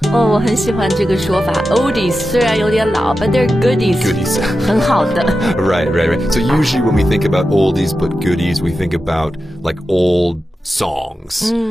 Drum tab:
CC |------------------------------------------------|------------------------------------------------|------------------------------------------------|------------------------------------------------|
HH |x-----------x-----------x--------x--------x--x--|x-----------x-----x-x-x----------x-----x--------|x-----------x-----------x--------x--------x--x--|x-----------x-----x-x-x-x-x-x----x-----x--------|
CP |------------------------------------------------|------------------------------------------------|------------------------------------------------|------------------------------------x-----------|
BD |------------------------------------------------|------------------------------------------------|------------------------------------------------|------------------------------------------------|

CC |x-----------------------------------------------|------------------------------------------------|
HH |------------------------------------------------|------------------------------------------------|
CP |------------------------------------------------|------------------------------------------------|
BD |o-----------------------------------------------|------------------------------------------------|